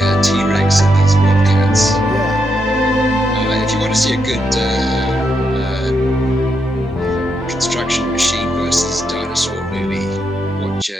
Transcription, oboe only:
Already playing: D5
0.34 E5
0.56 G5
0.80 B5
1.24 A5
1.47 G5
1.68 A5
4.31 G5
5.20 E5
6.97 A4
7.42 B4
7.64 C5
7.86 D5
8.77 C5
9.00 D5
9.22 C5
9.48 A4
9.71 B4

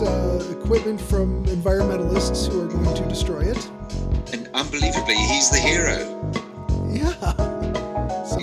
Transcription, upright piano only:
Already playing: G#4
0.05 G#3 C#4 D#4 F#4 B4
1.79 G#3 C#4 D#4 F#4 B4
2.14 A3 C#4 D#4 F#4 B4
2.85 G3 D#4 E4 F#4 B4
2.91 G#3
4.82 C#5 F#5
4.95 E5 A#5
5.16 F#5 B5
5.29 D#5 G#5
5.51 B4 E5
5.63 G#3 D#4 E4 F#4 A#4
7.38 G#3 D#4 E4 F#4 G#4
7.74 A#4 D#5
7.95 D#5 G#5
8.09 C#5 F#5
8.31 A#4 E5

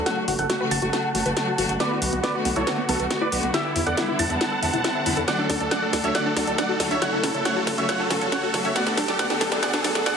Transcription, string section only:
0.06 C#3 F#3 A3 F#4
0.50 C#3 F#3 A3 F#4
0.61 C#3 F#3 A3 F#4
0.82 C#3 F#3 A3 F#4
0.93 C#3 F#3 A3 F#4
1.15 C#3 F#3 A3 F#4
1.26 C#3 F#3 A3 F#4
1.37 C#3 F#3 A3 F#4
1.58 C#3 F#3 A3 F#4
1.80 D3 A3 B3 F#4
2.24 D3 A3 B3 F#4
2.35 D3 A3 B3 F#4
2.56 D3 A3 B3 F#4
2.67 D3 A3 B3 F#4
2.89 D3 A3 B3 F#4
3.00 D3 A3 B3 F#4
3.10 D3 A3 B3 F#4
3.32 D3 A3 B3 F#4
3.54 D3 G3 B3 E4
3.98 D3 G3 B3 E4
4.08 D3 G3 B3 E4
4.30 D3 G3 B3 E4
4.41 D3 G3 B3 E4
4.63 D3 G3 B3 E4
4.74 D3 G3 B3 E4
4.84 D3 G3 B3 E4
5.06 D3 G3 B3 E4
5.28 D3 F#3 A3 F#4
5.71 D3 F#3 A3 F#4
5.82 D3 F#3 A3 F#4
6.04 D3 F#3 A3 F#4
6.15 D3 F#3 A3 F#4
6.36 D3 F#3 A3 F#4
6.47 D3 F#3 A3 F#4
6.58 D3 F#3 A3 F#4
6.80 D3 F#3 A3 F#4
7.02 C#3 F#3 A3 F#4
7.45 C#3 F#3 A3 F#4
7.56 C#3 F#3 A3 F#4
7.78 C#3 F#3 A3 F#4
7.89 C#3 F#3 A3 F#4
8.11 C#3 F#3 A3 F#4
8.21 C#3 F#3 A3 F#4
8.32 C#3 F#3 A3 F#4
8.54 C#3 F#3 A3 F#4
8.76 D3 A3 B3 F#4
9.19 D3 A3 B3 F#4
9.30 D3 A3 B3 F#4
9.52 D3 A3 B3 F#4
9.63 D3 A3 B3 F#4
9.84 D3 A3 B3 F#4
9.95 D3 A3 B3 F#4
10.06 D3 A3 B3 F#4

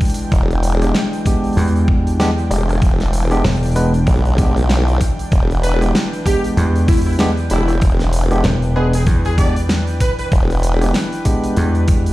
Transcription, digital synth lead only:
5.63 B4
6.26 G4
6.88 E4
7.06 E4
7.51 E4
8.76 G#4
8.95 G#4
9.26 G#4
9.38 D5
10.01 B4
10.19 B4

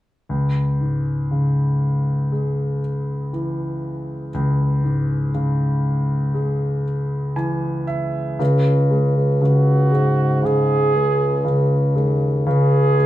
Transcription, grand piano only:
0.29 C#2
0.81 G#2
1.31 C#3
2.32 G#3
3.33 E3
4.34 C#2
4.84 G#2
5.35 C#3
6.35 G#3
7.36 E3 G#5
7.87 E5
8.39 C#3
8.90 G#3
9.41 C#3
9.92 G#3
10.43 C#3
10.94 G#3
11.45 C#3
11.95 G#3
12.47 C#3
12.98 G#3

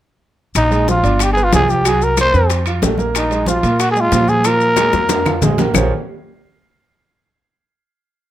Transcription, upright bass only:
0.55 A#1
1.03 G1
1.53 C2
2.34 F2
2.82 A#1
3.63 A#2
4.12 A#2
4.93 F2
5.42 A#1
5.74 A#1

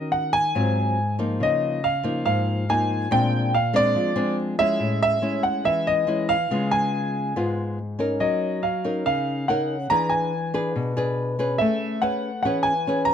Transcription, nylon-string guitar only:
Already playing: D#3 C#4 F#4 A#4
0.55 G#2 F#3 C4 F4
1.19 F3 A#3 D#4
1.40 C#3
2.03 F3 A#3 D#4
2.25 G#2
2.69 F3 A#3 D#4
3.11 A#2 G#3 C4 D4
3.73 G#3 C4 D4
3.95 F3
4.16 G#3 C4 D4
4.59 G#3 C#4 E4
4.79 A2
5.22 G#3 C#4 E4
5.65 E3
6.07 G#3 C#4 E4
6.51 C#3 G#3 B3 F4
7.36 G#2 G#3 B3 F4
7.99 C#4 D#4 A#4
8.20 F#3
8.84 C#4 D#4 A#4
9.06 C#3
9.49 C#4 D#4 A#4
9.90 E3 D4 G#4 B4
10.54 D4 G#4 B4
10.76 B2
10.97 D4 G#4 B4
11.39 C#4 G#4 B4
11.61 A3
12.02 C#4 G#4 B4
12.45 E3 C#4 G#4 B4
12.87 C#4 G#4 B4

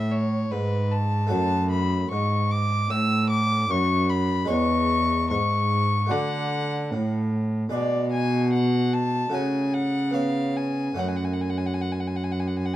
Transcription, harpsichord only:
Already playing: A2 A3 E4 A4
0.52 G#2
1.27 A3 F#4 C#5
1.31 F#2
2.12 G#2
2.90 A2
3.70 F#2
4.45 G#3 G#4 C#5
4.49 E2
5.30 G#2
6.07 A3 F#4 D5
6.11 D3
6.93 A2
7.69 G#3 G#4 D5
7.74 B2
9.30 A3 F#4 C#5
9.34 C#3
10.11 B3 G#4 C#5
10.94 A3 F#4 C#5
10.99 F#2

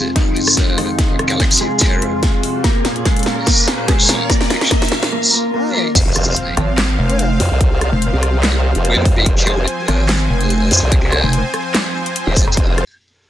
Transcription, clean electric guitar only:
0.16 D#3 D#4
0.78 D#3 D#4
1.61 G#3 G#4
2.64 A#3 A#4
3.05 G#3 G#4
3.47 A#3 A#4
3.88 G#3 G#4
4.29 A#3 A#4
4.71 A#3 A#4
5.12 A#3 A#4
5.33 A#3 A#4
5.54 A#3 A#4
5.74 A#3 A#4

